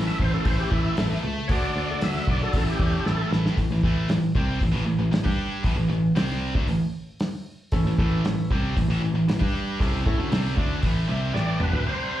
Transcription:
Already playing: distorted electric guitar A2 E3 A3, grand piano C#4 E4 A4
0.07 tonewheel organ E5, snare
0.20 picked electric bass A1, tonewheel organ C5, kick
0.33 grand piano C#4 E4 A4, tonewheel organ A4
0.44 picked electric bass A1, distorted electric guitar A2 E3 A3, tonewheel organ C5, kick, open hi-hat
0.60 tonewheel organ G4
0.70 picked electric bass A1, distorted electric guitar A2 E3 A3, tonewheel organ E4, kick
0.97 picked electric bass A1, tonewheel organ A3, snare, open hi-hat
1.23 picked electric bass C#2
1.48 picked electric bass D2, distorted electric guitar D3 A3 D4, grand piano D4 F#4 A4, tonewheel organ C#5, kick, open hi-hat
1.52 tonewheel organ D5
1.76 picked electric bass D2
1.91 grand piano D4 F#4 A4
2.01 picked electric bass D2, tonewheel organ E5, snare, open hi-hat
2.16 snare
2.27 picked electric bass B1, tonewheel organ D5, kick
2.42 grand piano D4 F#4 A4, tonewheel organ A4
2.53 picked electric bass A1, distorted electric guitar A2 E3 A3, grand piano C#4 E4 A4, kick, open hi-hat
2.69 tonewheel organ G4
2.79 picked electric bass E2, kick
3.06 picked electric bass A1, tonewheel organ A4, snare
3.31 picked electric bass A1, snare
3.46 snare
3.57 picked electric bass A1, distorted electric guitar A2 E3, kick, open hi-hat
3.71 picked electric bass A1, distorted electric guitar A2 E3
3.83 picked electric bass A1, distorted electric guitar A2 E3 A3, kick
4.09 picked electric bass A1, distorted electric guitar A2 E3, snare, open hi-hat
4.35 picked electric bass C2, distorted electric guitar C3 G3 C4, kick
4.60 picked electric bass A1, distorted electric guitar A2 E3, kick, open hi-hat
4.72 picked electric bass A1, distorted electric guitar A2 E3
4.86 picked electric bass A1, distorted electric guitar A2 E3
4.99 picked electric bass A1, distorted electric guitar A2 E3
5.12 picked electric bass A1, distorted electric guitar A2 E3, snare, open hi-hat
5.24 picked electric bass G2, distorted electric guitar G3 D4 G4, kick
5.63 picked electric bass A1, distorted electric guitar A2 E3, kick, open hi-hat
5.76 picked electric bass A1, distorted electric guitar A2 E3
5.88 picked electric bass A1, distorted electric guitar A2 E3
6.16 picked electric bass C2, distorted electric guitar C3 G3 C4, snare, open hi-hat
6.30 snare
6.55 picked electric bass D2, distorted electric guitar D3 A3, kick
6.67 picked electric bass A1, distorted electric guitar A2 E3, open hi-hat
7.20 snare, open hi-hat
7.72 picked electric bass A1, distorted electric guitar A2 E3, grand piano C#4 E4 A4, kick, open hi-hat
7.85 picked electric bass A1, distorted electric guitar A2 E3
7.98 picked electric bass A1, distorted electric guitar A2 E3 A3, grand piano C#4 E4 A4, kick
8.25 picked electric bass A1, distorted electric guitar A2 E3, snare, open hi-hat
8.51 picked electric bass C2, distorted electric guitar C3 G3 C4, kick
8.76 picked electric bass A1, distorted electric guitar A2 E3, kick, open hi-hat
8.88 picked electric bass A1, distorted electric guitar A2 E3
9.01 picked electric bass A1, distorted electric guitar A2 E3
9.14 picked electric bass A1, distorted electric guitar A2 E3
9.28 picked electric bass A1, distorted electric guitar A2 E3, snare, open hi-hat
9.39 picked electric bass G2, distorted electric guitar G3 D4 G4, kick
9.80 picked electric bass C2, distorted electric guitar C3 G3 C4, grand piano C#4 E4 A4, kick, open hi-hat
10.06 picked electric bass A2, distorted electric guitar A3 E4, grand piano C#4 E4 A4, kick
10.18 picked electric bass D2, distorted electric guitar D3 A3
10.31 picked electric bass C2, distorted electric guitar C3 G3 C4, snare, open hi-hat
10.46 snare
10.56 picked electric bass D2, distorted electric guitar D3 A3 D4, kick
10.81 picked electric bass A1, distorted electric guitar A2 E3 A3, kick, open hi-hat
11.08 picked electric bass C2, distorted electric guitar C3 G3 C4, grand piano E5
11.33 picked electric bass A1, distorted electric guitar A2 E3 A3, tonewheel organ D5, grand piano G5, snare
11.60 picked electric bass G1, distorted electric guitar G2 D3, tonewheel organ B4, grand piano A5, mid tom
11.73 picked electric bass D2, distorted electric guitar D3 A3, floor tom
11.86 distorted electric guitar C3 G3 C4, tonewheel organ C5

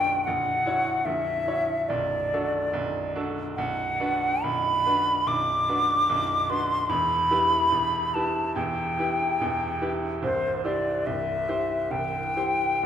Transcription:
Already playing: grand piano B0 B1 D4 F#4 B4, flute G5
0.24 grand piano A#0 A#1, flute F#5
0.66 grand piano E4 F#4 C#5
1.05 grand piano A#0 A#1, flute E5
1.47 grand piano E4 F#4 C#5
1.89 grand piano B0 B1, flute D5
2.33 grand piano D4 F#4 A4
2.73 grand piano B0 B1
3.15 grand piano D4 F#4 A4
3.56 grand piano B0 B1, flute F#5
4.00 grand piano D4 F#4 B4
4.43 grand piano B0 B1, flute B5
4.86 grand piano D4 F#4 B4
5.26 grand piano B0 B1, flute D6
5.68 grand piano D4 F#4 B4
6.09 grand piano B0 B1
6.49 grand piano D4 F#4 B4, flute C6
6.89 grand piano E1 E2, flute B5
7.30 grand piano E4 G4 B4
7.72 grand piano E1 E2
8.14 grand piano E4 G4 B4, flute A5
8.55 grand piano E1 E2, flute G5
8.99 grand piano E4 G4 B4
9.40 grand piano E1 E2
9.81 grand piano E4 G4 B4
10.22 grand piano C1 C2, flute C5
10.64 grand piano E4 G4 C5, flute D5
11.06 grand piano C1 C2, flute E5
11.48 grand piano E4 G4 C5
11.90 grand piano C1 C2, flute G5
12.36 grand piano E4 G4 C5
12.83 grand piano C1 C2

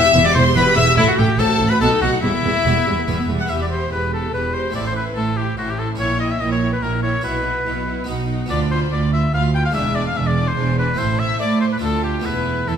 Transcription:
Already playing: harpsichord E2, violin section E5 E6
0.03 viola section G4
0.14 double bass section E1, harpsichord E2 B3 E4, cello section E2, viola section E4
0.24 viola section G4, oboe D5, violin section D5 D6
0.34 double bass section E1, harpsichord E2, cello section E2, viola section E4, oboe C5, violin section C5 C6
0.45 viola section G4
0.55 double bass section E1, harpsichord E2 B3 E4, cello section E2, viola section E4, oboe B4, violin section B4 B5
0.66 viola section G4
0.76 double bass section E1, harpsichord E2, cello section E2, viola section E4, oboe E5, violin section E5 E6
0.87 viola section G4
0.97 double bass section A1, harpsichord A2, cello section A2, oboe E4, violin section E4 E5, viola section A4
1.08 viola section F#4, oboe F#4, violin section F#4 F#5
1.17 double bass section A1, harpsichord A2, cello section A2, oboe G4, violin section G4 G5, viola section A4
1.28 viola section F#4
1.38 double bass section A1, harpsichord A2 C4 F#4, cello section A2, viola section A4, oboe A4, violin section A4 A5
1.49 viola section F#4
1.59 double bass section A1, harpsichord A2, cello section A2, viola section A4
1.70 viola section F#4, oboe B4, violin section B4 B5
1.80 double bass section B1, harpsichord B2 B3 D#4, cello section B2, viola section F#4, oboe A4, violin section A4 A5
1.91 viola section D#4
2.01 double bass section B1, harpsichord B2, cello section B2, oboe F#4, viola section F#4, violin section F#4 F#5
2.13 viola section D#4
2.22 double bass section E1, cello section E2, harpsichord E2, viola section G3, oboe E4, violin section E4 E5
2.33 viola section B3
2.43 double bass section E1, cello section E2, harpsichord E2, viola section G3
2.55 viola section B3
2.65 double bass section E1, cello section E2, harpsichord E2 B3 E4, viola section G3
2.76 viola section B3
2.86 double bass section E1, harpsichord E2, cello section E2, viola section G3
2.98 viola section B3
3.07 double bass section E1, harpsichord E2 B3 E4, cello section E2, viola section G3
3.19 viola section B3
3.28 double bass section E1, harpsichord E2, cello section E2, viola section G3
3.39 viola section B3, violin section F#5, oboe F#5
3.47 double bass section E1, harpsichord E2 B3 E4, cello section E2, viola section G4, oboe E5, violin section E5 B5
3.61 violin section D5, oboe D5
3.71 viola section G4, violin section C5 B5, oboe C5
3.91 double bass section E1, harpsichord E2, cello section E2, viola section G4, oboe B4, violin section B4 B5
4.12 viola section G4, violin section A4 B5, oboe A4
4.33 double bass section E1, harpsichord E2, cello section E2, viola section G4, oboe B4, violin section B4 B5
4.54 viola section G4, oboe C5, violin section C5 B5
4.70 double bass section A1, harpsichord A3 C4 E4, violin section C6
4.74 harpsichord A2, cello section A2, viola section E4, oboe D5, violin section D5
4.85 violin section C5, oboe C5
4.94 viola section E4, oboe B4, violin section B4 C6
5.15 double bass section A1, harpsichord A2, cello section A2, viola section E4, violin section A4 C6, oboe A4
5.37 viola section E4, oboe G4, violin section G4 C6
5.57 double bass section A1, harpsichord A2, cello section A2, viola section E4, violin section F#4 C6, oboe F#4
5.68 violin section G4, oboe G4
5.77 viola section E4, violin section A4 C6, oboe A4
5.95 double bass section A#1, harpsichord A#2 C#4 E4, cello section A#2, viola section E4, violin section C#5 G5
6.00 oboe C#5
6.19 viola section E4, violin section D#5 G5, oboe D#5
6.29 violin section E5, oboe E5
6.39 double bass section A#1, harpsichord A#2, cello section A#2, viola section E4, violin section D#5 G5, oboe D#5
6.50 violin section C#5, oboe C#5
6.61 viola section E4, violin section G5
6.72 violin section B4, oboe B4
6.82 double bass section A#1, cello section A#2, harpsichord A#2, viola section E4, violin section A#4 G5, oboe A#4
7.03 viola section E4, violin section C#5 G5, oboe C#5
7.21 double bass section B1, cello section B2, harpsichord B2 E4 F#4, viola section E4, oboe B4, violin section B4 F#5
7.45 viola section E4, violin section F#5
7.66 double bass section B1, cello section B2, harpsichord B2, viola section E4, violin section F#5
7.87 viola section E4, violin section F#5
8.04 double bass section B1, harpsichord B3 D#4 F#4, viola section D#4, violin section F#5
8.08 cello section B2, harpsichord B2
8.28 viola section D#4, violin section F#5
8.46 harpsichord B3 D4 F4, viola section F4
8.50 double bass section D2, harpsichord D2, cello section D2, violin section D5 B5, oboe D5
8.71 viola section F4, oboe C5, violin section C5 B5
8.92 cello section D2, double bass section D2, harpsichord D2, viola section F4, oboe D5, violin section D5 B5
9.13 viola section F4, oboe E5, violin section E5 B5
9.33 double bass section D2, harpsichord D2, cello section D2, viola section F4, violin section F5 B5, oboe F5
9.54 viola section F4, violin section G5 B5, oboe G5
9.65 violin section F5, oboe F5
9.70 double bass section E1, harpsichord G#3 D4 E4
9.74 harpsichord E2, cello section E2, viola section D4, oboe E5, violin section E5 G#5
9.95 viola section D4, violin section D5 G#5, oboe D5
10.05 violin section F5, oboe F5
10.15 double bass section E1, harpsichord E2, cello section E2, viola section D4, violin section E5 G#5, oboe E5
10.26 violin section D5, oboe D5
10.36 viola section D4, violin section G#5
10.46 violin section C5, oboe C5
10.57 double bass section E1, cello section E2, harpsichord E2, viola section D4, violin section G#5
10.77 viola section D4, violin section B4 G#5, oboe B4
10.94 harpsichord A3 C4 E4, violin section C5
10.98 double bass section A1, harpsichord A2, cello section A2, viola section E4, oboe C5, violin section A5
11.19 violin section E5, oboe E5
11.40 double bass section A2, harpsichord A3, cello section A3, violin section D5, oboe D5
11.61 violin section C5, oboe C5
11.71 violin section B4, oboe B4
11.78 harpsichord A3 D4 F4, viola section F4, violin section A5
11.82 double bass section D2, cello section D2, harpsichord D2, violin section A4, oboe A4
12.02 violin section G4, oboe G4
12.20 harpsichord A3 B3 E4, violin section B4
12.24 double bass section E1, harpsichord E2, cello section E2, viola section E4, oboe B4, violin section A5
12.67 double bass section E2, cello section E3, harpsichord E3, viola section E4, violin section A4 A5, oboe A4

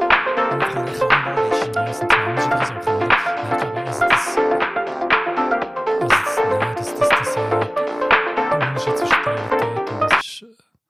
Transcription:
Already playing: analog synth pad A#3 C4 G4 A4
0.01 synth arpeggio sound F4, closed hi-hat
0.11 kick, snare, clap, closed hi-hat, high conga
0.26 analog synth bass G1, synth arpeggio sound C5, snare
0.36 analog synth bass G1, synth stab F3 A#3 C4 A4, closed hi-hat, open hi-hat, low conga
0.51 synth arpeggio sound F4, closed hi-hat, high conga, low conga
0.61 synth arpeggio sound G4, kick, clap, closed hi-hat
0.76 synth arpeggio sound F4, kick
0.87 analog synth bass G1, closed hi-hat, open hi-hat, high conga, low conga
1.01 synth arpeggio sound C5, closed hi-hat
1.11 kick, snare, clap, closed hi-hat
1.26 synth arpeggio sound F4, high conga
1.37 analog synth bass D2, analog synth pad F4, synth arpeggio sound A4, closed hi-hat, open hi-hat
1.51 synth stab F3 C4 D4 A4, synth arpeggio sound F4, closed hi-hat
1.62 kick, closed hi-hat
1.76 synth arpeggio sound F5, closed hi-hat, high conga
1.86 analog synth bass D2, closed hi-hat, open hi-hat
2.01 synth arpeggio sound F4, closed hi-hat
2.11 synth arpeggio sound A4, kick, snare, clap, closed hi-hat, high conga
2.26 analog synth bass D2, synth arpeggio sound F4
2.36 analog synth bass D2, synth stab F3 C4 D4 A4, closed hi-hat, open hi-hat, low conga
2.51 synth arpeggio sound F5, closed hi-hat, high conga, low conga
2.61 kick, clap, closed hi-hat
2.76 synth arpeggio sound F4
2.87 analog synth bass D2, synth arpeggio sound A4, closed hi-hat, open hi-hat, high conga
3.00 synth arpeggio sound F4, snare, closed hi-hat, low conga
3.11 kick, snare, clap, closed hi-hat
3.26 synth arpeggio sound F5, high conga
3.37 analog synth bass D2, analog synth pad G4, closed hi-hat, open hi-hat
3.51 synth stab F3 C4 D4 A4, synth arpeggio sound F4, closed hi-hat
3.62 synth arpeggio sound A4, kick, closed hi-hat
3.76 synth arpeggio sound F4, snare, closed hi-hat, high conga
3.86 analog synth bass D2, closed hi-hat, open hi-hat
4.01 synth arpeggio sound F5, closed hi-hat
4.11 kick, snare, clap, closed hi-hat, high conga
4.26 analog synth bass D2, synth arpeggio sound F4, snare, closed hi-hat
4.36 analog synth bass D2, synth stab F3 C4 D4 A4, synth arpeggio sound A4, closed hi-hat, open hi-hat, low conga
4.51 synth arpeggio sound F4, closed hi-hat, high conga, low conga
4.61 kick, clap, closed hi-hat
4.76 synth arpeggio sound F5, kick
4.87 analog synth bass D2, closed hi-hat, open hi-hat, high conga, low conga
5.01 synth arpeggio sound F4, closed hi-hat
5.11 synth arpeggio sound A4, kick, snare, clap, closed hi-hat
5.26 synth arpeggio sound F4, high conga
5.36 analog synth bass D2, synth stab F3 C4 D4 A4, closed hi-hat, open hi-hat
5.50 synth stab D3 A#3 C4 G4, synth arpeggio sound F5, closed hi-hat
5.62 analog synth pad D4 A4, kick, closed hi-hat
5.76 synth arpeggio sound C5, closed hi-hat, high conga
5.86 analog synth bass A#1, synth arpeggio sound A4, closed hi-hat, open hi-hat
6.01 synth arpeggio sound F4, closed hi-hat
6.11 kick, snare, clap, closed hi-hat, high conga
6.26 analog synth bass A#1, synth arpeggio sound D5
6.36 analog synth bass A#1, synth stab D3 A#3 C4 A4, closed hi-hat, open hi-hat, low conga
6.50 synth arpeggio sound C5, closed hi-hat, high conga, low conga
6.61 synth arpeggio sound A4, kick, clap, closed hi-hat
6.76 synth arpeggio sound F4
6.87 analog synth bass A#1, closed hi-hat, open hi-hat, high conga
7.01 synth arpeggio sound D5, snare, closed hi-hat, low conga
7.12 kick, snare, clap, closed hi-hat
7.26 synth arpeggio sound C5, high conga
7.37 analog synth bass A#1, synth arpeggio sound A4, closed hi-hat, open hi-hat
7.51 synth stab D3 A#3 C4 A4, synth arpeggio sound F4, closed hi-hat
7.61 kick, closed hi-hat
7.76 synth arpeggio sound D5, snare, closed hi-hat, high conga
7.87 analog synth bass A#1, closed hi-hat, open hi-hat
8.01 synth arpeggio sound C5, closed hi-hat
8.12 synth arpeggio sound A4, kick, snare, clap, closed hi-hat, high conga
8.26 analog synth bass A#1, synth arpeggio sound F4, snare
8.36 analog synth bass A#1, synth stab D3 A#3 C4 A4, closed hi-hat, open hi-hat, low conga
8.51 synth arpeggio sound D5, closed hi-hat, high conga, low conga
8.62 kick, clap, closed hi-hat
8.76 synth arpeggio sound C5, kick
8.87 analog synth bass A#1, synth arpeggio sound A4, closed hi-hat, open hi-hat, high conga, low conga
9.01 synth arpeggio sound F4, closed hi-hat
9.12 kick, snare, clap, closed hi-hat
9.26 synth arpeggio sound D5, high conga
9.37 analog synth bass A#1, closed hi-hat, open hi-hat
9.51 synth stab D3 A#3 C4 A4, synth arpeggio sound C5, closed hi-hat
9.62 analog synth pad D#4 A#4, synth arpeggio sound A#4, kick, closed hi-hat
9.76 synth arpeggio sound G4, closed hi-hat, high conga
9.87 analog synth bass C2, closed hi-hat, open hi-hat
10.01 synth arpeggio sound D#5, closed hi-hat
10.12 kick, snare, clap, closed hi-hat, high conga

